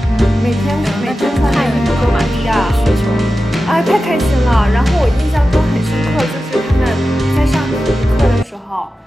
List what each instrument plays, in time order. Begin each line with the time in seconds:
Already playing: upright bass A#1, upright piano A#3 D4 F4 G4
0.03 cello A3, kick
0.19 upright bass G1, upright piano A#3 D4 F4 G4, kick, ride
0.52 cello G3, ride
0.70 ride
0.86 snare, ride
1.19 upright piano A#3 D4 F4 G4, ride
1.37 upright bass D2, kick
1.52 cello A#3, snare, ride
1.86 upright bass F1, upright piano A#3 D4 F4 A#4, ride
2.03 upright piano A#3 D4 F4 G4, kick
2.19 snare, ride
2.53 upright piano A#3 D4 F4 A4, ride
2.70 kick
2.86 upright bass A1, cello G3, upright piano A3 C4 D#4 G4, kick, ride
3.04 ride
3.19 ride
3.37 ride
3.53 cello F3, snare, ride
3.86 upright piano A3 C4 D#4 G4, ride
4.04 ride
4.20 upright bass C2, ride
4.53 cello G3, kick, ride
4.86 snare, ride
5.04 kick
5.19 ride
5.37 cello F3, kick
5.53 upright bass A1, upright piano A3 C4 D#4 G4, kick, ride
5.86 cello D#3, ride
6.04 ride
6.19 snare, ride
6.53 upright piano A3 C4 D#4 G4, ride
6.70 upright bass F2, kick
6.86 cello C3, ride
7.20 upright bass G1, ride
7.37 kick
7.52 snare, ride
7.70 upright piano A3 C4 D#4 G4
7.86 upright bass A#1, upright piano A3 C4 D#4 G4, ride
8.03 kick
8.18 upright bass G1, upright piano A#3 D4 F4, cello A#3, string machine G4 D5 F5 A#5, kick, ride
8.23 upright piano G4
8.37 ride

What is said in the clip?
每天是每天穿的衣服都不一样。需求了，啊，太开心了！然后我印象中很深刻，就是他们在上体育课的时候